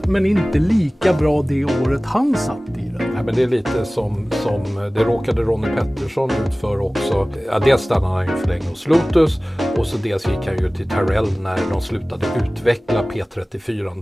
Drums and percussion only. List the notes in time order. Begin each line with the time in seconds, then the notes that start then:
0.04 kick
0.53 kick
0.70 snare
1.02 cross-stick, snare
1.19 kick
1.68 cross-stick, snare
1.85 kick, cross-stick
3.33 snare
3.66 cross-stick, snare
4.32 cross-stick, snare
4.48 cross-stick
4.65 snare
5.31 kick
5.80 kick
5.97 snare
6.29 cross-stick, snare
6.46 kick
6.95 cross-stick, snare
7.12 kick, cross-stick
7.95 kick
8.44 kick
8.60 snare
8.93 cross-stick, snare
9.10 kick
9.27 kick
9.59 cross-stick, snare
9.76 kick, cross-stick
9.92 snare
10.26 kick
10.58 kick
11.08 kick
11.24 snare
11.57 cross-stick, snare
11.74 kick
12.23 cross-stick, snare
12.39 kick, cross-stick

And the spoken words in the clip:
men inte lika bra det året han satt i den. Nej men det är lite som, som eh, det råkade Ronny Pettersson ut för också. Ja, dels stannade han ju för länge hos Lotus och så dels gick han ju till Tyrell när de slutade utveckla P34,